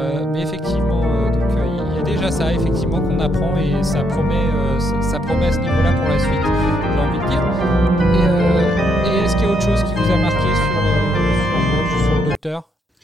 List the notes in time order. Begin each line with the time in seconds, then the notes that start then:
Already playing: D#3
0.64 A#1 A#2 G3
1.03 A3
1.42 G3
1.61 F3
1.80 D#2 D#3
1.99 D2 D3
2.17 C2 C3 D3
2.37 A#1 A#2
2.57 A1 A2 C3
2.77 G1 G2
2.96 F#1 F#2 D3
3.35 F#3
3.73 G3
3.93 A3
4.12 G1 G2 A#3
5.28 D#1 D#2 C4 C5
5.67 F1 F2 D5
6.06 G1 G2 C5
6.24 A#4
6.43 G#1 G#2 D#4 G#4
6.63 D4
6.83 A#1 A#2 C4 G4
7.03 A#3
7.22 C2 C3 G#3 F4
7.41 G3
7.61 B1 B2 F3 G4
8.00 G1 G2 B4
8.39 D2 D3 C5
8.59 D5
8.78 C2 C3 G3 D#5
9.18 A#1 A#2
9.57 A#1 A#2
9.96 G#1 G#2 G#3 C5 C6
10.36 G1 G2 A#3
10.76 G#1 G#2 G#3
10.95 G3
11.15 A#1 A#2 F3 D5
11.53 C2 C3 D#3
11.92 A#1 A#2 D3
12.31 G#1 G#2 F3 C5 G#5